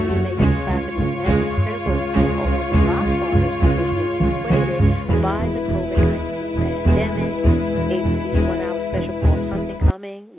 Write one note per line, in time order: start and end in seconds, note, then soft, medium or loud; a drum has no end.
0.00 0.36 A3 medium
0.00 0.35 F#4 medium
0.00 0.36 F#4 medium
0.00 0.36 C#5 medium
0.09 0.22 F#1 medium
0.09 0.18 F#1 medium
0.09 0.17 F#2 medium
0.09 0.18 A3 medium
0.39 0.47 C#2 medium
0.39 0.51 C#2 medium
0.39 0.48 C#2 medium
0.39 0.66 G#3 medium
0.39 4.92 G#3 medium
0.39 5.10 F4 medium
0.39 4.92 F4 medium
0.39 5.06 C#5 medium
0.39 taiko medium
0.68 0.76 C#2 medium
0.68 0.77 C#2 medium
0.68 0.81 C#2 medium
0.68 0.77 G#3 medium
0.98 1.06 C#2 medium
0.98 1.10 C#2 medium
0.98 1.07 G#3 medium
0.98 taiko low medium
1.28 1.36 C#2 medium
1.28 1.40 C#2 medium
1.28 1.55 G#3 medium
1.28 taiko medium
1.57 taiko low medium
1.86 1.98 C#2 medium
1.86 1.95 C#2 medium
1.86 1.94 G#3 medium
2.15 2.23 C#2 medium
2.15 2.27 C#2 medium
2.15 2.24 C#2 medium
2.15 2.43 G#3 medium
2.15 taiko medium
2.45 2.53 C#2 medium
2.45 2.57 C#2 medium
2.45 2.54 C#2 medium
2.45 2.54 G#3 medium
2.74 2.82 C#2 medium
2.74 2.86 C#2 medium
2.74 2.83 C#2 medium
2.74 3.01 G#3 medium
2.74 taiko medium
3.02 3.10 C#2 medium
3.02 3.16 C#2 medium
3.02 3.13 C#2 medium
3.02 3.11 G#3 medium
3.32 3.44 C#2 medium
3.32 3.40 C#2 medium
3.32 3.42 C#2 medium
3.32 3.41 G#3 medium
3.32 taiko low medium
3.61 3.69 C#2 medium
3.61 3.74 C#2 medium
3.61 3.71 C#2 medium
3.61 3.90 G#3 medium
3.61 taiko medium
3.92 taiko low medium
4.20 4.32 C#2 medium
4.20 4.28 C#2 medium
4.20 4.30 C#2 medium
4.20 4.30 G#3 medium
4.20 taiko mid medium
4.50 4.62 C#2 medium
4.50 4.59 C#2 medium
4.50 4.79 G#3 medium
4.50 taiko mid medium
4.78 4.91 C#2 medium
4.78 4.88 C#2 medium
4.78 4.89 C#2 medium
4.78 4.89 G#3 medium
4.78 taiko low medium
5.08 5.20 E1 medium
5.08 5.18 E1 medium
5.08 5.17 E2 medium
5.08 9.78 G#3 medium
5.08 5.37 G#3 medium
5.08 9.78 E4 medium
5.08 9.82 E4 medium
5.08 9.77 B4 medium
5.08 taiko medium
5.37 5.49 E1 medium
5.37 5.47 E1 medium
5.37 5.47 E2 medium
5.37 5.46 G#3 soft
5.67 5.79 E1 medium
5.67 5.77 E1 medium
5.67 5.76 E2 medium
5.67 5.75 G#3 soft
5.96 6.09 E1 medium
5.96 6.06 E1 medium
5.96 6.06 E2 medium
5.96 6.24 G#3 medium
5.96 taiko medium
6.57 6.68 E1 medium
6.57 6.65 E1 medium
6.57 6.65 E2 medium
6.57 6.65 G#3 medium
6.85 6.94 E1 medium
6.85 6.98 E1 medium
6.85 6.94 E2 medium
6.85 7.13 G#3 medium
6.85 taiko medium
7.15 7.23 E1 medium
7.15 7.28 E1 medium
7.15 7.24 E2 soft
7.15 7.24 G#3 medium
7.44 7.57 E1 medium
7.44 7.53 E1 medium
7.44 7.53 E2 medium
7.44 7.72 G#3 medium
7.44 taiko medium
7.74 7.82 E1 soft
7.74 7.87 E1 soft
7.74 7.83 E2 medium
7.74 7.82 G#3 soft
8.04 8.16 E1 soft
8.04 8.12 E1 soft
8.04 8.12 E2 soft
8.04 8.13 G#3 soft
8.34 8.46 E1 medium
8.34 8.42 E1 medium
8.34 8.42 E2 medium
8.34 8.62 G#3 medium
8.34 taiko medium
8.93 9.01 E1 soft
8.93 9.05 E1 soft
8.93 9.02 E2 soft
8.93 9.03 G#3 soft
9.22 9.34 E1 medium
9.22 9.31 E1 medium
9.22 9.32 E2 medium
9.22 9.51 G#3 medium
9.22 taiko medium
9.53 9.64 E1 soft
9.53 9.61 E1 soft
9.53 9.61 E2 soft
9.53 9.62 G#3 soft
9.82 9.91 G#1 medium
9.82 9.90 G#2 medium
9.82 9.91 G#3 soft
9.82 9.91 B3 medium
9.82 9.91 D#4 medium
9.82 9.91 B4 medium
9.82 taiko medium